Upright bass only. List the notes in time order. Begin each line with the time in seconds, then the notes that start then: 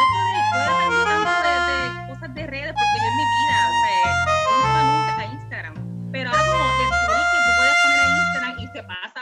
0.08 G#2
0.65 F2
1.22 D2
1.80 B1
2.36 A#1
2.92 G#1
3.49 G1
3.85 muted upright bass stroke
4.05 F1
4.42 muted upright bass stroke
4.60 C2
5.17 A1
5.75 A#1
6.32 C2
6.88 D2
7.45 D#2
8.02 F2
8.37 muted upright bass stroke
8.57 G2